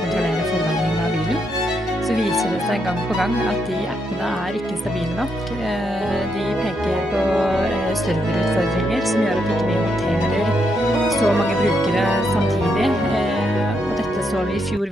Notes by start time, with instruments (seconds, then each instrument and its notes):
0.04 double bass section A1, viola section A3 F#4, violin section F#4 C#5 E5, cello section G#4
0.23 viola section C#4 A4, violin section A4 F#5
0.32 violin section F#5
0.41 double bass section A1, viola section F#3 D#4, cello section F#4, violin section F#4 C#5 D#5
0.59 viola section A3 C#4, violin section A4 D#5
0.69 violin section G#5
0.77 double bass section A1, viola section F#3 D#4, violin section F#4 C#5 F#5, cello section A4
0.94 viola section A3 C#4, violin section A4 D#5
1.12 double bass section A1, viola section F#3 D#4, violin section F#4 C#5, cello section F#4
1.31 viola section A3 C#4, violin section A4 D#5 G#5
1.49 double bass section A1, viola section A3 C#4, violin section F#4 C#5 A5, cello section F#4
1.69 violin section E5
1.87 viola section A3 C#4, violin section F#4 C#5 F#5
2.14 violin section G#5
2.22 viola section A3 C#4, cello section E4, violin section F#4 C#5 A5
2.41 violin section F#5
2.59 double bass section B1, viola section A3 D#4, cello section D#4, violin section F#4 B4 G#5
2.87 violin section F#5
2.96 viola section A3 D#4, cello section F#4, violin section F#4 B4 A5
3.14 violin section B5
3.32 violin section G#5
3.50 violin section D#5
3.70 double bass section C#2, viola section G#3 C#4, cello section E4, violin section E4 G#4 E5
3.80 violin section D#5
4.08 viola section G#3 C#4, violin section E4 G#4 E5
4.27 violin section C#5
4.45 viola section G#3 C#4, violin section E4 G#4 C#5, cello section G#4
4.64 violin section E5
4.84 double bass section B1, timpani B2, viola section D#3 D#4, violin section F#4 B4 E5, cello section B4
5.22 viola section D#3 D#4, violin section F#4 B4 D#5
5.61 bassoon B3, violin section B5
5.81 bassoon F#3, violin section F#5
5.99 double bass section E1, cello section E2, bassoon G#3, clarinet E4, viola section E4 B4, french horn section E4 G#4, oboe G#4, flute section B4, violin section E5 G#5
6.09 bassoon F#3, violin section F#5
6.37 cello section C#2, double bass section C#2, bassoon G#3, french horn section E4 G#4, viola section G#4, violin section E5 G#5
6.55 bassoon E3, violin section E5
6.74 cello section D#2, double bass section D#2, bassoon G#3, french horn section E4 G#4, viola section F#4, violin section D#5 G#5
6.93 bassoon F#3, violin section F#5
7.11 cello section C#2, double bass section C#2, bassoon E3, french horn section C#4 G#4, viola section E4 C#5, flute section C#5, violin section E5
7.31 bassoon G#3, violin section G#5
7.48 double bass section E1, cello section E2, bassoon F#3, viola section E4 C#5, violin section E5 F#5
7.67 bassoon E3, violin section E5
7.85 double bass section G#1, cello section G#2, bassoon G#3, french horn section C#4 G#4, viola section D#4 B4, violin section G#5
8.03 bassoon D#3, violin section D#5
8.21 double bass section A1, cello section A2, bassoon E3, french horn section C#4 A4, viola section C#4, clarinet E4, oboe A4, violin section E5
8.31 bassoon D#3, violin section D#5
8.58 double bass section B1, cello section B2, bassoon E3, french horn section C#4 A4, viola section E4 A4, violin section C#5 E5
8.76 bassoon C#3, violin section C#5
8.94 double bass section A1, cello section A2, bassoon E3, french horn section C#4 A4, violin section C#5 E5, viola section C#5
9.13 bassoon C#3, violin section C#5
9.30 double bass section G#1, cello section G#2, bassoon B2, french horn section E4 B4, viola section E4, violin section B4 E5, oboe B4, flute section E5
9.48 bassoon D#3, violin section D#5
9.67 double bass section A1, cello section A2, bassoon C#3, viola section E4 C#5, violin section C#5 E5
9.85 bassoon B2, violin section B4
10.03 double bass section F#1, cello section F#2, viola section F#4
10.20 bassoon B3, violin section B5
10.30 bassoon A3, violin section A5
10.39 double bass section G#1, cello section G#2, bassoon G#3, clarinet E4, viola section E4 B4, french horn section E4 B4, oboe B4, flute section E5, violin section E5 G#5
10.58 viola section E4
10.76 double bass section A#1, cello section A#2, bassoon B3, french horn section E4 B4, violin section F#5 B5
10.94 bassoon D#4, violin section D#6
11.12 double bass section G#1, cello section G#2, bassoon C#4, viola section G#4, violin section E5 C#6
11.31 bassoon A#3, violin section A#5
11.49 double bass section G1, cello section G2, bassoon B3, french horn section E4 B4, viola section B4, violin section B5
11.68 bassoon C#4, violin section C#6
11.86 double bass section A#1, cello section A#2, bassoon B3, viola section F#4 G4, violin section D#5 B5
12.04 bassoon A#3, violin section A#5
12.22 double bass section G1, cello section G2, bassoon B3, french horn section E4 B4, viola section E4 G4, violin section B5
12.40 bassoon G3, violin section G5
12.59 double bass section F#1, timpani F#2, cello section F#2, bassoon A#3, french horn section C#4 F#4, clarinet C#4, viola section F#4 A#4, violin section C#5 A#5, oboe C#5, flute section F#5
12.78 bassoon G#3, violin section G#5
12.97 double bass section C#2, cello section C#2, bassoon F#3, french horn section C#4 F#4, violin section F#5
13.26 bassoon E3, violin section E5
13.35 double bass section G#1, cello section G#2, bassoon D#3, clarinet D#4, viola section D#4 B4, french horn section D#4 B4, oboe B4, violin section D#5, flute section G#5
13.54 bassoon B2, french horn section E4, violin section B4
13.72 double bass section F#1, cello section F#2, bassoon D#3, clarinet F#4, viola section F#4 B4, french horn section F#4 B4, oboe C#5, violin section D#5, flute section B5
14.12 double bass section C#2, cello section C#2, bassoon C#3, french horn section F#4 B4, violin section C#5
14.51 double bass section F#1, cello section F#2, french horn section F#4 A#4, viola section F#4 A#4, violin section C#5, flute section A#5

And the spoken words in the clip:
kontrollere forvarming av bilen, så viser det seg gang på gang at de appene er ikke stabile nok. Eh, De peker på eh, serverutfordringer som gjør at ikke de håndterer så mange brukere samtidig. Eh, Og dette så vi i fjor